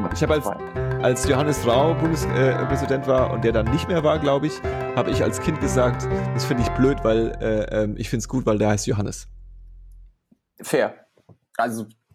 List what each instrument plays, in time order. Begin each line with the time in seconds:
Already playing: kora F3 C4 D4 A4 A#4 D5
0.10 upright bass F2, calabash click
0.26 upright bass F3, kora C4, calabash thump
0.35 calabash click
0.59 kora G4
0.67 calabash click
0.75 upright bass C2, kora C3, calabash thump
0.84 calabash click
0.91 calabash click
1.00 kora G5
1.08 kora E5
1.16 kora C5
1.23 upright bass G2, kora C3 D5, calabash thump, calabash click
1.32 kora E5, calabash click
1.40 kora C5, calabash click
1.48 kora A4, calabash click
1.56 upright bass G2, kora A#4, calabash click
1.65 kora C5
1.72 upright bass C2, kora G3 D5, calabash thump, calabash click
1.80 kora E5, calabash click
1.89 kora D5
1.97 kora A4
2.05 upright bass C2, kora A#4, calabash click
2.13 kora C5
2.20 upright bass C3, kora G3 A#4, calabash thump
2.29 kora A4, calabash click
2.37 kora G4
2.45 kora F4
2.54 kora E4
2.62 kora D4, calabash click
2.70 upright bass F2, kora F3, calabash thump
2.78 calabash click
2.85 calabash click
3.02 kora D5
3.18 upright bass C2, kora F3, calabash thump, calabash click
3.26 calabash click
3.34 calabash click
3.42 calabash click
3.50 upright bass C2, calabash click
3.66 upright bass F2, kora C4 A4, calabash thump, calabash click
3.75 calabash click
3.99 upright bass F2, calabash click
4.15 upright bass F3, kora C4, calabash thump
4.25 calabash click
4.48 kora G4
4.56 calabash click
4.63 upright bass C2, kora C3 F5, calabash thump
4.72 kora G5
4.81 kora E5, calabash click
4.89 kora C5
4.97 kora D5
5.05 kora E5
5.12 upright bass G2, kora C3 C5, calabash thump, calabash click
5.21 kora A#4, calabash click
5.30 kora C5
5.37 kora A4, calabash click
5.45 upright bass G2, kora A#4, calabash click
5.54 kora C5
5.61 upright bass C2, kora G3 A#4, calabash thump, calabash click
5.70 kora G4
5.78 kora A4
5.86 kora A#4
5.94 upright bass C2, kora A4, calabash click
6.02 kora G4, calabash click
6.10 upright bass C3, kora G3 A#4, calabash thump
6.19 kora C5, calabash click
6.27 kora A#4
6.35 kora A4
6.43 kora G4
6.51 kora F4, calabash click
6.59 upright bass F1, kora F3, calabash thump
6.64 kora F4
6.68 kora F5